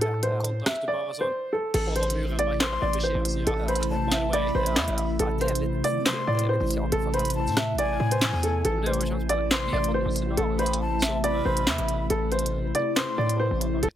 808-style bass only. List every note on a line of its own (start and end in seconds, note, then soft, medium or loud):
0.00 0.62 A2 loud
1.74 2.78 A1 loud
2.82 3.05 A1 loud
3.04 3.14 G#1 loud
3.15 3.45 A1 loud
3.47 4.51 A1 loud
4.55 4.78 A1 loud
4.76 4.87 E2 loud
4.88 5.18 A1 loud
5.19 5.82 A1 loud
6.27 6.59 A2 loud
6.60 6.91 A1 loud
6.92 7.48 A1 loud
7.47 7.75 A2 loud
7.73 7.99 A1 loud
8.00 8.32 A2 loud
8.33 8.63 E2 loud
8.65 9.69 A1 loud
9.73 9.96 A1 loud
9.94 10.05 G#1 loud
10.06 10.36 A1 loud
10.37 11.41 A1 loud
11.45 11.68 A1 loud
11.67 11.78 E2 loud
11.78 12.09 A1 loud
12.10 12.72 A1 loud
13.18 13.50 A2 loud
13.51 13.81 A1 loud
13.83 13.89 A1 loud